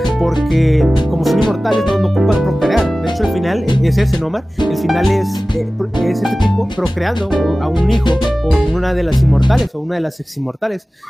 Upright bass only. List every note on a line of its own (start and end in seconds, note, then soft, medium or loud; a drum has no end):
0.04 0.48 B1 medium
0.50 0.94 C2 medium
0.95 1.39 D2 medium
1.41 1.85 A2 medium
1.86 2.30 G2 loud
2.31 2.59 D2 medium
2.61 muted upright bass stroke soft
2.77 3.21 E2 loud
3.22 3.66 F2 medium
3.67 4.11 C2 loud
4.13 4.57 E2 medium
4.58 5.02 F2 medium
5.03 5.47 G2 medium
5.49 5.93 A2 loud
5.94 6.38 A#2 medium
6.39 6.67 G2 medium
6.70 muted upright bass stroke soft
6.85 7.29 F2 medium
7.30 7.74 E2 medium
7.75 8.19 C2 medium
8.21 8.65 A#1 medium
8.66 9.10 A1 medium
9.11 9.55 C2 loud
9.57 9.67 E2 loud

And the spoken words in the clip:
porque como son inmortales no, no ocupan procrear. De hecho, el final es ese, ¿no, Omar? El final es, eh, es este tipo procreando a un hijo con una de las inmortales o una de las ex inmortales,